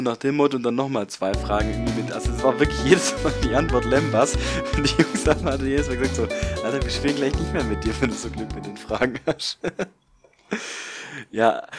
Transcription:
1.33 B1 A3 C#4 D4 F#4, kick, closed hi-hat
1.60 B1 E4, kick, snare, closed hi-hat
1.73 closed hi-hat
1.87 B2, snare
2.11 A3 C#4 D4 F#4, closed hi-hat
2.25 B1, kick, closed hi-hat
2.38 A3 C#4 D4 A4, closed hi-hat
2.64 C#2 A4, kick, closed hi-hat
2.78 A3 C#4 D4 F#4, closed hi-hat
2.90 C#5, snare
3.17 G1 B4, open hi-hat
3.30 snare, closed hi-hat
3.42 A1 B3 C#4 E4 F#4 A4, kick, closed hi-hat
3.49 G4
3.68 A1 A4, kick, closed hi-hat
3.82 closed hi-hat
3.95 A2, snare
4.20 B3 C#4 E4 G4 B4, closed hi-hat
4.34 B1 B3 C#4 E4 G4, kick, closed hi-hat
4.46 C#5, closed hi-hat
4.73 A1 A4, kick, closed hi-hat
4.86 closed hi-hat
5.00 snare
5.12 B3 C#4 E4 G4, closed hi-hat
5.25 E1 A3 D4 F#4 G4, kick, open hi-hat
5.38 closed hi-hat
5.51 closed hi-hat, tambourine
5.65 closed hi-hat
5.78 E1 B4, kick, closed hi-hat, tambourine
5.91 closed hi-hat
6.04 E2, snare, tambourine
6.16 closed hi-hat
6.29 A3 D4 F#4 G4 D5, closed hi-hat, tambourine
6.43 E2, kick, closed hi-hat
6.55 A3 D4 F#4 A4 C#5, closed hi-hat
6.69 closed hi-hat
6.82 E1 B4, kick, closed hi-hat, tambourine
6.94 A3 D4 F#4 G4, closed hi-hat
7.08 snare, tambourine
7.28 G#4
7.33 D2 A3 C#4 E4 F#4 A4, kick, open hi-hat, tambourine
7.47 closed hi-hat
7.60 D2, closed hi-hat, tambourine
7.86 D2, kick, snare, closed hi-hat, tambourine
7.98 closed hi-hat
8.11 snare, tambourine
8.24 D2, closed hi-hat
8.36 D3 A3 C#4 E4 F#4 F#5, closed hi-hat, tambourine
8.48 A3 C#4 E4 F4, kick, closed hi-hat
8.56 F#4
8.62 A5, closed hi-hat, tambourine
8.76 closed hi-hat
8.89 D2 A5, kick, closed hi-hat, tambourine
9.03 closed hi-hat
9.15 C2 C6, snare, tambourine
9.27 A#3 D4 D#4 G4, high tom
9.41 A#1, mid tom, tambourine
9.54 floor tom

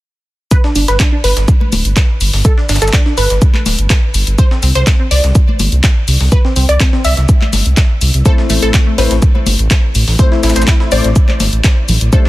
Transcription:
0.51 B4, kick, closed hi-hat, shaker
0.64 D4, snare
0.76 G1 D4, open hi-hat, shaker
0.88 G1 B4, snare, closed hi-hat
1.00 D4, kick, snare, clap, closed hi-hat, shaker
1.12 D4
1.24 G1 B4, open hi-hat
1.37 G1, snare, closed hi-hat
1.48 kick, closed hi-hat, shaker
1.61 high conga
1.72 D1, open hi-hat, high conga, shaker
1.85 G1, closed hi-hat
1.97 kick, snare, clap, closed hi-hat, shaker
2.21 G1, open hi-hat, shaker
2.33 G1, snare, open hi-hat
2.45 A4, kick, shaker
2.58 D4, snare
2.69 G1 D4, snare, open hi-hat, shaker
2.76 snare, shaker
2.82 G1 A4, snare, closed hi-hat, shaker
2.88 snare, shaker
2.93 D4, kick, snare, clap, closed hi-hat, shaker
3.06 D4, snare
3.18 G1 B4, open hi-hat, shaker
3.30 G1, snare, closed hi-hat
3.42 kick, closed hi-hat, shaker
3.54 clap, high conga
3.66 D1, snare, open hi-hat, high conga, shaker
3.79 G1, closed hi-hat
3.90 kick, snare, clap, closed hi-hat, shaker
4.14 G1, open hi-hat, shaker
4.27 G1, closed hi-hat
4.38 C5, kick, closed hi-hat, shaker
4.51 C4, snare
4.63 C2 C4, open hi-hat, shaker
4.75 C2 C5, snare, closed hi-hat
4.87 C4, kick, snare, clap, closed hi-hat, shaker
5.00 C4
5.11 C2 D5, open hi-hat
5.24 C2, snare, closed hi-hat
5.35 kick, closed hi-hat, shaker
5.49 high conga
5.59 G1, open hi-hat, high conga, shaker
5.72 C2, closed hi-hat
5.84 kick, snare, clap, closed hi-hat, shaker
6.08 C2, open hi-hat, shaker
6.21 C2, snare, open hi-hat
6.32 B4, kick, closed hi-hat, shaker
6.45 C4, snare
6.56 C2 C4, open hi-hat, shaker
6.69 C2 D5, closed hi-hat
6.80 C4, kick, snare, clap, closed hi-hat, shaker
6.93 C4, snare
7.05 C2 E5, open hi-hat, shaker
7.17 C2, snare, closed hi-hat
7.29 kick, closed hi-hat, shaker
7.41 clap, high conga
7.53 G1, snare, open hi-hat, high conga, shaker
7.66 C2, closed hi-hat
7.77 kick, snare, clap, closed hi-hat, shaker
8.01 C2, open hi-hat, shaker
8.14 C2, closed hi-hat
8.26 A3 C4 E4 A4 C5, kick, closed hi-hat, shaker
8.38 A3, snare
8.50 A1 A3, open hi-hat, shaker
8.62 A1 A4, snare, closed hi-hat
8.74 A3, kick, snare, clap, closed hi-hat, shaker
8.87 A3
8.98 A1 A3 C4 E4 B4 C5, open hi-hat
9.11 A1, snare, closed hi-hat
9.22 kick, closed hi-hat, shaker
9.35 high conga
9.46 G1, open hi-hat, high conga, shaker
9.59 A1, closed hi-hat
9.71 kick, snare, clap, closed hi-hat, shaker
9.95 A1, open hi-hat, shaker
10.08 A1, snare, open hi-hat
10.19 A3 C4 E4 C5, kick, closed hi-hat, shaker
10.32 E4, snare
10.43 A1 E4, snare, open hi-hat, shaker
10.50 snare, shaker
10.56 A1 C5, snare, closed hi-hat, shaker
10.62 snare, shaker
10.68 E4, kick, snare, clap, closed hi-hat, shaker
10.80 E4, snare
10.92 A1 A3 C4 E4 C5 D5, open hi-hat, shaker
11.04 A1, snare, closed hi-hat
11.16 kick, closed hi-hat, shaker
11.28 clap, high conga
11.40 G1, snare, open hi-hat, high conga, shaker
11.53 A1, closed hi-hat
11.64 kick, snare, clap, closed hi-hat, shaker
11.88 A1, open hi-hat, low conga, shaker
12.01 A1, closed hi-hat
12.13 A3 D4 G4 A4 C5, kick, closed hi-hat, shaker
12.25 snare

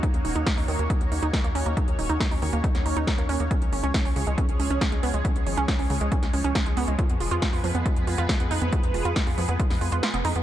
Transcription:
Already playing: A#3 C#4 D#4 F#4 C#5
0.03 D#4, kick, closed hi-hat
0.14 D#2, closed hi-hat
0.25 D#1 D#4, open hi-hat
0.36 D#2 D#4, closed hi-hat
0.46 D#4, kick, snare, closed hi-hat
0.57 D#2 D#4, open hi-hat
0.68 D#2 D#3, open hi-hat
0.79 D#2 A#3, closed hi-hat
0.90 D#4, kick, closed hi-hat
1.01 D#2, closed hi-hat
1.12 D#2 D#4, open hi-hat
1.23 D#2 D#4, closed hi-hat
1.33 D#4, kick, snare, closed hi-hat
1.44 D#2 A#3, closed hi-hat
1.55 D#2 C#4, open hi-hat
1.66 D#2 A#3, closed hi-hat
1.77 D#4, kick, closed hi-hat
1.88 D#2, closed hi-hat
1.99 D#1 D#4, open hi-hat
2.10 D#2 D#4, closed hi-hat
2.20 D#4, kick, snare, closed hi-hat
2.31 D#2 D#4, open hi-hat
2.42 D#2 D#3, open hi-hat
2.53 D#2 A#3, closed hi-hat
2.64 D#4, kick, closed hi-hat
2.75 D#2, snare, closed hi-hat
2.86 D#2 D#4, open hi-hat
2.96 D#2 D#4, closed hi-hat
3.07 D#4, kick, snare, closed hi-hat
3.18 D#2 A#3, closed hi-hat
3.29 D#2 C#4, open hi-hat
3.40 D#2 A#3, closed hi-hat
3.51 F3 G#3 C#4 G#4, kick, closed hi-hat
3.62 C#2, closed hi-hat
3.73 G#1 C#4, open hi-hat
3.83 C#2 C#4, closed hi-hat
3.94 C#4, kick, snare, closed hi-hat
4.05 C#2 C#4, open hi-hat
4.16 C#2 C#3, open hi-hat
4.27 C#2 G#3, closed hi-hat
4.38 C#4, kick, closed hi-hat
4.49 C#2, closed hi-hat
4.60 C#2 C#4, open hi-hat
4.70 C#2 C#4, closed hi-hat
4.81 C#4, kick, snare, closed hi-hat
4.92 C#2 G#3, closed hi-hat
5.03 C#2 B3, open hi-hat
5.14 C#2 G#3, closed hi-hat
5.25 C#4, kick, closed hi-hat
5.36 C#2, closed hi-hat
5.47 G#1 C#4, open hi-hat
5.57 C#2 C#4, closed hi-hat
5.68 C#4, kick, snare, closed hi-hat
5.79 C#2 C#4, open hi-hat
5.90 C#2 C#3, open hi-hat
6.01 C#2 G#3, closed hi-hat
6.12 C#4, kick, closed hi-hat
6.23 C#2, snare, closed hi-hat
6.33 C#2 C#4, open hi-hat
6.44 C#2 C#4, closed hi-hat
6.55 C#4, kick, snare, closed hi-hat
6.66 C#2 G#3, closed hi-hat
6.77 C#2 B3, open hi-hat
6.88 C#2 G#3, closed hi-hat
6.99 B3 F4 G#4 B4, kick, closed hi-hat
7.10 F2, closed hi-hat
7.20 F1 F4, open hi-hat
7.31 F2 F4, closed hi-hat
7.42 F4, kick, snare, closed hi-hat
7.53 F2 F4, open hi-hat
7.64 F2 F3, open hi-hat
7.75 F2 B3, closed hi-hat
7.86 F4, kick, closed hi-hat
7.96 F2, closed hi-hat
8.07 F2 F4, open hi-hat
8.18 F2 F4, closed hi-hat
8.29 F4, kick, snare, closed hi-hat
8.40 F2 B3, closed hi-hat
8.51 F2 D#4, open hi-hat
8.62 F2 B3, closed hi-hat
8.73 F4, kick, closed hi-hat
8.83 F2, closed hi-hat
8.94 F1 F4, open hi-hat
9.05 F2 F4, closed hi-hat
9.16 F4, kick, snare, closed hi-hat
9.27 F2 F4, open hi-hat
9.38 F2 F3, open hi-hat
9.49 F2 B3, closed hi-hat
9.59 F4, kick, closed hi-hat
9.70 F2, snare, open hi-hat
9.81 F2 F4, open hi-hat
9.92 F2 F4, closed hi-hat
10.03 F4, snare, closed hi-hat
10.14 F1 B3, closed hi-hat
10.25 F2 D#4, open hi-hat
10.36 F2 B3, closed hi-hat

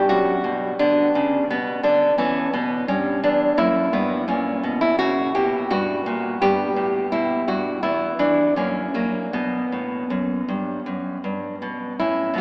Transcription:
Already playing: D4
0.09 F#2 F#4
0.44 B2
0.79 D3 B3 D4
1.15 C#3
1.50 B2 B3
1.83 D3 D4
2.18 E3 B3 C#4
2.53 B2 B3
2.88 G2 C#4
3.23 E2 D4
3.57 F#2 A#3 E4
3.93 G2 B3
4.28 A#2 C#4
4.63 B2
4.81 E4
4.99 C#3 F#4
5.35 B2 G4
5.70 G2 F#4
6.06 A#2
6.42 G2 B3 G4
6.76 A2
7.12 B2 E4
7.48 G2 F#4
7.83 E2 B3 E4
8.19 E3 D4
8.56 F#2 A#3 C#4
8.94 F#3 A#3
9.33 B2 B3
9.72 A2
10.10 F#2
10.48 G2
10.86 F#2
11.24 G2
11.62 B2
12.00 A2 C#4 E4
12.34 B2 F#3 B3

